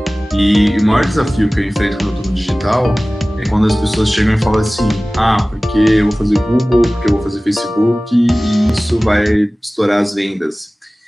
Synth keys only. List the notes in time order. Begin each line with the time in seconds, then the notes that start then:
Already playing: D#4 G4 C5
0.06 G5
0.31 D#5
0.55 D4 F4 A#4
0.91 D4 F4 A4
1.76 D4 F4 C5
2.48 D#4 G4 C5
2.85 D#4 G4 D5
3.69 D#4 G4 A4
4.42 F4 A4 C5
4.78 F4 A4 C5
5.63 F4 A4 D5
6.35 F4 A#4 D5
6.72 F4 A#4 D5
7.56 F4 A#4 D5
8.29 F4 G4 D#5